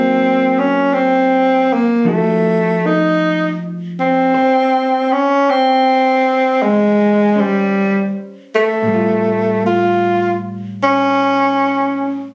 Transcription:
0.00 2.06 F#3 soft
0.00 2.06 A#3 soft
0.00 0.61 C4 medium
0.00 2.05 D#4 soft
0.59 0.95 C#4 medium
0.94 1.74 C4 medium
1.73 2.07 A#3 medium
2.05 4.31 F3 soft
2.05 4.32 A3 soft
2.05 2.88 A3 medium
2.05 4.32 D#4 soft
2.05 4.33 F#4 soft
2.86 3.60 D#4 medium
4.00 5.14 C4 medium
4.34 7.37 C5 soft
5.12 5.51 C#4 medium
5.50 6.64 C4 medium
6.62 7.41 G#3 medium
7.36 8.85 C#4 soft
7.36 8.86 C5 soft
7.40 8.14 G3 medium
8.55 9.61 A3 medium
8.82 12.34 A2 soft
8.87 12.34 G3 soft
8.94 12.34 F4 soft
9.66 10.35 F4 medium
10.83 12.25 C#4 medium

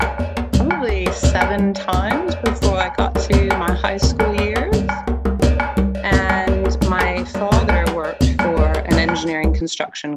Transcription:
0.00 bombo rim medium
0.00 cowbell soft
0.00 djembe slap medium
0.00 high conga medium
0.18 bombo rim soft
0.18 cowbell soft
0.18 djembe slap soft
0.18 djembe bass medium
0.37 djembe slap medium
0.37 djembe tone medium
0.53 bombo low loud
0.53 cowbell soft
0.53 high conga medium
0.53 low conga medium
0.53 shekere medium
0.71 bombo rim medium
0.89 djembe tone medium
1.06 cowbell soft
1.06 djembe slap medium
1.06 high conga medium
1.23 bombo low loud
1.23 cowbell medium
1.23 low conga medium
1.23 djembe bass medium
1.23 shekere medium
1.41 bombo rim medium
1.41 cowbell soft
1.41 djembe slap soft
1.41 djembe slap medium
1.41 djembe tone medium
1.59 high conga medium
1.76 bombo rim soft
1.76 cowbell soft
1.93 bombo rim soft
1.93 bombo low loud
1.93 djembe tone medium
1.93 low conga medium
1.93 shekere medium
2.10 bombo rim medium
2.10 cowbell soft
2.10 djembe slap medium
2.10 high conga medium
2.28 bombo rim soft
2.28 cowbell medium
2.28 djembe slap soft
2.28 djembe bass medium
2.46 djembe slap medium
2.46 djembe tone medium
2.62 bombo low medium
2.62 cowbell soft
2.62 djembe tone medium
2.62 low conga medium
2.62 shekere medium
2.81 bombo rim medium
2.98 djembe tone medium
3.15 cowbell soft
3.15 djembe slap medium
3.15 high conga medium
3.15 djembe tone medium
3.32 bombo low loud
3.32 cowbell medium
3.32 djembe slap medium
3.32 low conga medium
3.32 djembe bass medium
3.32 shekere medium
3.50 bombo rim medium
3.50 cowbell medium
3.50 djembe slap soft
3.50 djembe slap medium
3.50 djembe tone medium
3.68 high conga medium
3.68 djembe tone medium
3.85 bombo rim soft
3.85 cowbell soft
4.02 bombo rim soft
4.02 bombo low loud
4.02 djembe tone medium
4.02 low conga medium
4.02 shekere soft
4.20 bombo rim medium
4.20 cowbell soft
4.20 djembe slap medium
4.20 high conga medium
4.20 djembe tone medium
4.37 bombo rim soft
4.37 cowbell soft
4.37 djembe slap soft
4.37 djembe slap medium
4.37 djembe bass medium
4.55 djembe slap medium
4.55 djembe tone medium
4.72 bombo low medium
4.72 cowbell soft
4.72 high conga medium
4.72 djembe tone medium
4.72 low conga medium
4.72 shekere medium
4.89 bombo rim medium
5.07 djembe tone medium
5.25 djembe slap soft
5.25 djembe tone medium
5.25 high conga medium
5.42 bombo low loud
5.42 cowbell medium
5.42 high conga soft
5.42 djembe tone medium
5.42 djembe bass medium
5.42 low conga medium
5.42 shekere medium
5.60 bombo rim medium
5.60 cowbell medium
5.60 djembe slap soft
5.60 djembe tone medium
5.77 djembe slap soft
5.77 high conga medium
5.77 djembe tone medium
5.95 cowbell soft
6.11 bombo low loud
6.11 djembe slap soft
6.11 djembe tone medium
6.11 djembe tone loud
6.11 low conga medium
6.11 shekere medium
6.29 bombo rim medium
6.29 cowbell soft
6.29 djembe slap medium
6.29 high conga medium
6.47 cowbell medium
6.47 djembe tone loud
6.47 djembe bass medium
6.64 bombo rim soft
6.64 djembe tone medium
6.81 bombo rim soft
6.81 bombo low medium
6.81 cowbell soft
6.81 high conga medium
6.81 low conga medium
6.81 shekere medium
6.99 bombo rim medium
6.99 djembe slap soft
6.99 djembe slap loud
7.17 bombo rim soft
7.17 high conga soft
7.17 djembe tone medium
7.17 shekere soft
7.34 cowbell medium
7.34 djembe slap medium
7.34 high conga medium
7.52 bombo low loud
7.52 cowbell medium
7.52 djembe slap medium
7.52 low conga medium
7.52 djembe bass medium
7.52 shekere medium
7.69 bombo rim medium
7.69 cowbell medium
7.69 djembe tone medium
7.69 djembe bass medium
7.86 djembe slap soft
7.86 djembe slap medium
7.86 high conga medium
7.86 shekere soft
8.04 bombo rim soft
8.04 cowbell soft
8.04 high conga soft
8.21 bombo low loud
8.21 high conga soft
8.21 low conga medium
8.21 shekere medium
8.39 bombo rim medium
8.39 cowbell medium
8.39 high conga medium
8.39 djembe tone medium
8.39 shekere soft
8.57 cowbell medium
8.57 djembe slap soft
8.57 djembe bass medium
8.74 djembe slap medium
8.91 bombo low loud
8.91 cowbell medium
8.91 djembe slap medium
8.91 high conga medium
8.91 low conga medium
8.91 shekere medium
9.09 bombo rim medium
9.09 djembe tone medium
9.27 shekere soft
9.44 high conga medium
9.44 djembe bass medium

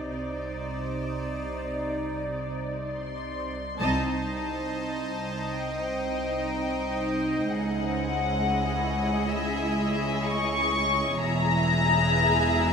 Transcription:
0.00 0.10 D#4 soft
0.00 0.11 D5 medium
0.11 3.56 C2 soft
0.11 3.56 C3 soft
0.11 3.56 D#4 soft
0.11 3.76 D#4 soft
0.11 3.77 C5 soft
0.11 3.56 D5 soft
0.11 3.77 D5 soft
2.87 3.76 C6 soft
3.79 7.45 C2 soft
3.79 7.45 C4 soft
3.79 7.45 D#4 soft
3.79 7.46 D#4 medium
3.79 7.46 C5 medium
3.79 7.45 D#5 medium
3.79 7.46 D#5 soft
3.79 5.60 A5 medium
5.65 7.49 G5 soft
7.48 11.15 C#2 soft
7.48 11.15 G#3 soft
7.48 11.18 E4 soft
7.48 11.15 E4 soft
7.48 11.15 G#4 soft
7.48 11.18 C#5 soft
7.48 11.15 D#5 soft
7.48 9.34 F#5 medium
7.48 11.14 D#6 soft
9.33 10.24 E5 medium
10.25 11.18 C#6 medium
11.18 12.73 E1 medium
11.18 12.73 E2 medium
11.18 12.73 G#3 medium
11.18 12.73 E4 medium
11.18 12.73 G#4 medium
11.18 12.73 B4 medium
11.18 12.73 E5 medium
11.18 12.73 A#5 medium

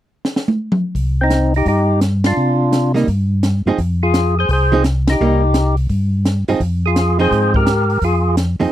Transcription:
0.25 snare medium
0.36 snare medium
0.48 high tom medium
0.72 mid tom medium
0.95 1.62 C2 medium
0.95 kick soft
0.95 open hi-hat soft
1.21 1.53 C4 medium
1.21 1.54 D#4 medium
1.30 snare medium
1.30 closed hi-hat medium
1.54 1.67 D#4 medium
1.54 1.68 G4 medium
1.54 open hi-hat soft
1.65 2.33 G2 medium
1.65 2.00 D#4 medium
1.65 2.01 G4 medium
1.65 kick soft
1.65 open hi-hat soft
2.01 snare medium
2.01 closed hi-hat soft
2.24 2.92 D4 medium
2.24 2.92 F4 medium
2.24 snare medium
2.24 ride medium
2.37 3.04 C3 medium
2.73 snare medium
2.73 closed hi-hat medium
2.94 3.06 G3 medium
2.94 3.06 A#3 medium
2.94 3.07 D#4 medium
2.94 snare soft
2.94 open hi-hat soft
3.07 3.62 G2 medium
3.07 kick soft
3.07 open hi-hat soft
3.43 snare medium
3.43 closed hi-hat medium
3.66 3.72 G2 soft
3.66 3.78 F3 medium
3.66 3.78 C4 medium
3.66 3.78 D#4 medium
3.66 3.78 G#4 medium
3.78 4.45 F2 medium
3.78 kick soft
3.78 open hi-hat soft
4.03 4.35 F4 medium
4.03 4.38 G#4 medium
4.14 snare medium
4.14 closed hi-hat medium
4.39 4.49 G#4 medium
4.39 4.51 C5 medium
4.49 5.16 C2 medium
4.49 4.83 G#4 medium
4.49 kick soft
4.49 open hi-hat soft
4.53 4.84 C5 loud
4.72 4.83 F3 medium
4.72 4.83 C4 medium
4.72 4.84 D#4 medium
4.72 4.84 G#4 medium
4.84 snare medium
4.84 closed hi-hat medium
5.07 5.75 D#4 medium
5.07 snare medium
5.07 ride medium
5.12 5.76 G4 medium
5.20 5.87 C2 medium
5.20 5.41 G3 medium
5.20 5.41 A#3 medium
5.20 5.42 D#4 medium
5.54 snare medium
5.54 closed hi-hat medium
5.77 open hi-hat soft
5.89 6.44 G2 medium
5.89 kick soft
5.89 open hi-hat soft
6.25 snare medium
6.25 closed hi-hat soft
6.48 6.55 G2 soft
6.48 6.60 F3 medium
6.48 6.60 C4 medium
6.48 6.60 D#4 medium
6.48 6.60 G#4 medium
6.48 open hi-hat soft
6.60 7.27 F2 medium
6.60 kick soft
6.60 open hi-hat soft
6.86 7.18 F4 medium
6.86 7.18 G#4 medium
6.96 snare medium
6.96 closed hi-hat medium
7.19 7.64 F3 medium
7.19 7.64 C4 medium
7.19 7.64 D#4 medium
7.19 7.64 G#4 medium
7.19 7.53 G#4 medium
7.19 7.56 C5 medium
7.19 open hi-hat soft
7.31 7.98 G#2 medium
7.31 kick soft
7.31 open hi-hat soft
7.54 7.99 G4 medium
7.54 8.04 A#4 medium
7.54 kick medium
7.67 snare medium
7.67 closed hi-hat soft
7.90 open hi-hat soft
8.02 8.56 F2 medium
8.02 8.36 F4 medium
8.02 8.36 G#4 medium
8.02 kick soft
8.02 open hi-hat soft
8.37 snare medium
8.37 closed hi-hat medium
8.60 8.67 F2 soft
8.60 8.71 F3 medium
8.60 8.71 C4 medium
8.60 8.71 D#4 medium
8.60 8.71 G#4 medium
8.60 open hi-hat soft

